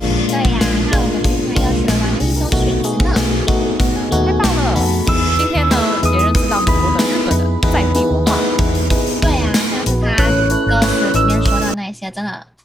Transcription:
Already playing: fingered electric bass A#1, fm electric piano A#2 G#3 A#3 D4 F4
0.28 fm electric piano G#3 A#3 D4 F4, closed hi-hat
0.45 fingered electric bass A#1, kick
0.60 fingered electric bass A#1, fm electric piano G#3 A#3 D4 F4, snare, closed hi-hat
0.91 fm electric piano G#3 A#3 D4 F4, kick, closed hi-hat
1.23 fm electric piano G#3 A#3 D4 F4, kick, closed hi-hat
1.55 fingered electric bass C2, fm electric piano G#3 A#3 D4 F4, kick, closed hi-hat
1.88 fingered electric bass A#1, fm electric piano C4 F4, snare, closed hi-hat
2.04 fm electric piano D4 G4
2.20 fingered electric bass C2, fm electric piano D4 G#4, open hi-hat
2.36 fm electric piano F4 A#4
2.52 fingered electric bass B1, fm electric piano B2 A3 B3 D#4 F#4, kick, closed hi-hat
2.83 fm electric piano A3 B3 D#4 G#4, closed hi-hat
3.00 fingered electric bass B1, kick
3.15 fingered electric bass B1, fm electric piano A3 B3 D#4 G#4, snare, closed hi-hat
3.47 fm electric piano A3 B3 D#4 F#4 D#5, kick, closed hi-hat
3.79 fm electric piano A3 B3 D#4 F#4 F#5, kick, closed hi-hat
3.96 fm electric piano G#5
4.11 fingered electric bass D#2, fm electric piano A3 B3 D#4 F#4, closed hi-hat
4.28 fm electric piano G#5
4.42 fingered electric bass B1, fm electric piano A3 B3 D#4 F#4 A5, snare, closed hi-hat
4.75 fingered electric bass F2, fm electric piano A3 B3 D#4 F#4 B5, open hi-hat
5.07 fingered electric bass E2, fm electric piano B3 D#4 E4 G#4 B4, soft synth lead E6, kick, crash
5.39 fm electric piano B3 D#4 E4 G#4 B4, closed hi-hat
5.55 fingered electric bass D#2
5.70 fm electric piano B3 D#4 E4 G#4 B4, snare, closed hi-hat, tambourine
6.02 fingered electric bass E2, fm electric piano B3 D#4 E4 G#4 B4, soft synth lead D#6, closed hi-hat
6.19 closed hi-hat
6.34 fm electric piano B3 D#4 E4 G#4 B4, soft synth lead D#6, kick, closed hi-hat
6.51 closed hi-hat
6.66 fingered electric bass D#2, fm electric piano B3 D#4 E4 G#4 B4, soft synth lead B5, kick, closed hi-hat
6.98 fm electric piano B3 D#4 E4 G#4 B4, snare, closed hi-hat, tambourine
7.30 fingered electric bass F2, fm electric piano B3 D#4 E4 G#4 B4, closed hi-hat
7.63 fingered electric bass E2, fm electric piano B3 D#4 E4 G#4 B4, kick, closed hi-hat
7.95 fm electric piano B3 D#4 E4 G#4 B4, closed hi-hat
8.10 fingered electric bass D#2
8.26 fm electric piano B3 D#4 E4 G#4 B4, snare, closed hi-hat, tambourine
8.58 fingered electric bass E2, fm electric piano B3 D#4 E4 G#4 B4, kick, closed hi-hat
8.75 closed hi-hat
8.90 fm electric piano B3 D#4 E4 G#4 B4, kick, closed hi-hat
9.07 closed hi-hat
9.22 fingered electric bass D#2, fm electric piano B3 D#4 E4 G#4 B4, kick, closed hi-hat
9.54 snare, closed hi-hat, tambourine
9.71 fm electric piano D#4 G#4
9.86 fingered electric bass A#1, fm electric piano F#4 B4, closed hi-hat
10.02 fm electric piano G#4 D#5
10.18 fingered electric bass A1, fm electric piano A3 C#4 E4 A4 B4 C#5, soft synth lead F#6, kick, closed hi-hat
10.50 fm electric piano C#4 E4 A4 B4 C#5, closed hi-hat
10.66 fingered electric bass G#1
10.82 fm electric piano C#4 E4 A4 B4 C#5, snare, closed hi-hat, tambourine
11.14 fingered electric bass A1, fm electric piano C#4 E4 A4 B4 D#5, soft synth lead E6, closed hi-hat
11.30 closed hi-hat
11.46 fm electric piano C#4 E4 A4 B4 C#5, soft synth lead E6, kick, closed hi-hat
11.62 closed hi-hat

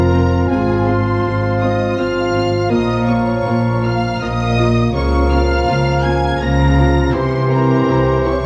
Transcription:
Already playing: double bass section F1, cello section F2, bassoon F3, french horn section C4 F4, clarinet F4, violin section A#4 A#5, oboe F5, flute C6
0.13 viola section C4 F4
0.49 double bass section G#1, cello section G#2, bassoon F3, viola section C4 F4, clarinet F4, violin section G#4 G#5, oboe F5, flute C6
0.88 viola section C4 F4, violin section C5 C6
1.25 double bass section G#1, cello section G#2, viola section C4 F4
1.62 viola section C4 F4, violin section D#5 D#6
1.98 double bass section G#1, cello section G#2, bassoon F3, viola section C4 F4, clarinet F4, oboe F5, violin section F5 F6, flute C6
2.34 viola section C4 F4
2.70 double bass section A#1, cello section A#2, bassoon F3, viola section A#3 F4, french horn section A#3 F4, clarinet F4, violin section D#5 D#6, oboe F5, flute A#5
3.07 viola section A#3 F4, violin section C#5 C#6
3.46 double bass section A#1, cello section A#2, viola section A#3 F4
3.84 viola section A#3 F4, violin section F5 F6
4.21 double bass section A#1, cello section A#2, viola section A#3 F4, violin section D#5 D#6
4.59 viola section A#3 F4
4.93 double bass section C#2, cello section C#3, bassoon F3, viola section A#3 F4, clarinet F4, violin section C#5 C#6, oboe F5, flute A#5
5.30 viola section A#3 F4, violin section F5 F6
5.68 double bass section C#2, cello section C#3, viola section A#3 F4
6.04 viola section A#3 F4, violin section G#5 G#6
6.40 double bass section C#2, cello section C#3, bassoon F3, viola section A#3 F4, clarinet F4, oboe F5, violin section A#5 A#6, flute A#5
6.77 viola section A#3 F4
7.13 double bass section C2, cello section C3, bassoon E3, viola section C4 E4, french horn section C4 E4, clarinet G4, violin section C5 C6, oboe C5, flute C6
7.50 viola section C4 E4, violin section A#4 A#5
7.87 double bass section C2, cello section C3, viola section C4 E4
8.25 viola section C4 E4, violin section C#5 C#6

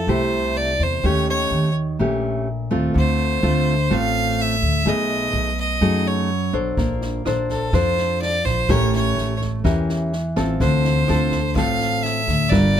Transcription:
Already playing: fiddle A4
0.07 upright bass C2, nylon-string guitar C3 A3 E4 G4, fiddle C5
0.57 fiddle D5
0.80 upright bass E2, fiddle C5
1.04 upright bass D#2, nylon-string guitar D#3 A3 C#4 G4, fiddle C#5
1.30 fiddle C#5
1.51 upright bass D#2
1.99 upright bass A#1, nylon-string guitar A#2 A3 C#4 G4
2.71 upright bass D#2, nylon-string guitar A3 C4 F4
2.94 upright bass D2, nylon-string guitar D3
2.98 fiddle C5
3.43 upright bass D2, nylon-string guitar A3 C4 F4
3.90 upright bass A1, nylon-string guitar A2 A3 C4 F4, fiddle F5
4.41 fiddle E5
4.62 upright bass D2
4.85 upright bass B1, nylon-string guitar B2 A3 D#4 G#4, fiddle D#5
5.33 upright bass B1
5.60 fiddle D#5
5.81 upright bass F#2, nylon-string guitar F#3 A3 D#4 G#4
6.08 fiddle C#5
6.53 upright bass B1, nylon-string guitar D4 A4 C5
6.77 upright bass A#1, nylon-string guitar A#3, kick, snare
7.01 snare
7.25 upright bass A#1, nylon-string guitar D4 A4 C5, cross-stick, snare
7.49 fiddle A4, kick, snare
7.73 upright bass F2, nylon-string guitar F3 D4 A4 C5, fiddle C5, kick, cross-stick, snare
7.98 snare
8.22 fiddle D5, snare
8.45 upright bass A#1, fiddle C5, kick, snare
8.69 upright bass A1, nylon-string guitar A3 C#4 G4 A#4, fiddle C#5, kick, cross-stick, snare
8.94 fiddle C#5, snare
9.17 upright bass A1, snare
9.41 kick, snare
9.64 upright bass E2, nylon-string guitar E3 C#4 G4 A#4, kick, cross-stick, snare
9.89 snare
10.13 snare
10.36 upright bass A1, nylon-string guitar C4 F4 A4, kick, cross-stick, snare
10.60 upright bass D2, nylon-string guitar D3, fiddle C5, kick, snare
10.84 snare
11.08 upright bass D2, nylon-string guitar C4 F4 A4, cross-stick, snare
11.31 kick, snare
11.56 upright bass A1, nylon-string guitar A2 C4 F4 A4, fiddle F5, kick, cross-stick, snare
11.80 snare
12.03 fiddle E5, snare
12.28 upright bass D2, kick, snare
12.50 upright bass G1, nylon-string guitar G3 D4 F4 A#4, fiddle D5, kick, cross-stick, snare
12.76 snare

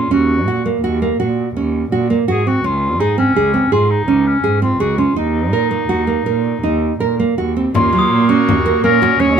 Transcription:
Already playing: clarinet F4
0.11 cello D#2, nylon-string guitar C#4, clarinet F#4
0.48 cello A#2, nylon-string guitar F#4
0.66 nylon-string guitar A#3
0.83 cello D#2, nylon-string guitar F#4
1.02 nylon-string guitar A#3
1.20 cello A#2, nylon-string guitar F#4
1.56 cello D#2, nylon-string guitar C#4
1.92 cello A#2, nylon-string guitar F#4
2.10 nylon-string guitar A#3
2.28 cello G#2, nylon-string guitar F#4, clarinet G#4
2.47 nylon-string guitar C4, clarinet F#4
2.64 cello C#2, nylon-string guitar C#4, clarinet F4
3.00 cello G#2, clarinet D#4, nylon-string guitar G#4
3.18 nylon-string guitar C4, clarinet C#4
3.35 cello C#2, nylon-string guitar G#4
3.54 nylon-string guitar C4
3.71 cello G#2, clarinet F4, nylon-string guitar G#4
3.91 clarinet D#4
4.07 cello C#2, nylon-string guitar C#4
4.27 clarinet C#4
4.44 cello G#2, nylon-string guitar G#4
4.62 nylon-string guitar C4, clarinet F4
4.80 cello C#2, clarinet F#4, nylon-string guitar G#4
4.98 nylon-string guitar C#4, clarinet F4
5.16 cello D#2, nylon-string guitar D#4, clarinet D#4
5.53 cello A#2, nylon-string guitar A#4
5.71 nylon-string guitar A#3
5.89 cello D#2, nylon-string guitar F#4
6.07 nylon-string guitar A#3
6.26 cello A#2, nylon-string guitar A#4
6.63 cello D#2, nylon-string guitar D#4
7.00 cello A#2, nylon-string guitar A#4
7.20 nylon-string guitar A#3
7.38 cello D#2, nylon-string guitar F#4
7.56 nylon-string guitar C4
7.74 cello D#2, viola A#3, nylon-string guitar C#4, clarinet F4, frame drum
7.93 nylon-string guitar F#3
7.99 glockenspiel D#6
8.12 cello A#2
8.29 nylon-string guitar C#4, clarinet F#4
8.48 cello D#2, frame drum
8.66 nylon-string guitar A#4, frame drum
8.83 cello A#2, nylon-string guitar A#3, viola C#4, clarinet A#4
9.02 nylon-string guitar F#4, frame drum
9.20 cello D#2, nylon-string guitar C#4, clarinet C#5

